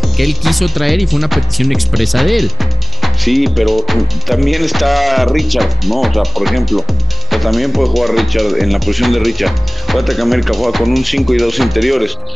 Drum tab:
CC |x---------------|----------------|----------------|----------------|
RD |----------------|----------------|----------------|----------------|
HH |xxoxxxoxxxoxxxox|xxoxxxoxxxooxxox|xxoxxxoxxxoxxxox|xxoxxxoxxxooxxox|
CP |----x-------x---|----x---x---x---|----x-------x---|----x---x---x---|
BD |o---o---o---o---|o-o-o---o---o---|o---o---o---o---|o-o-o---o---o---|

CC |----------------|----------------|----------------|
RD |x-x-x-x-x-x-x-x-|x-x-x-x-x-x-x-x-|x-x-x-x-x-x-x-x-|
HH |xxoxxxoxxxoxxxox|xxoxxxoxxxooxxox|xxoxxxoxxxoxxxox|
CP |----x-------x---|----x---x---x---|----x-------x---|
BD |o---o---o---o---|o-o-o---o---o---|o---o---o---o---|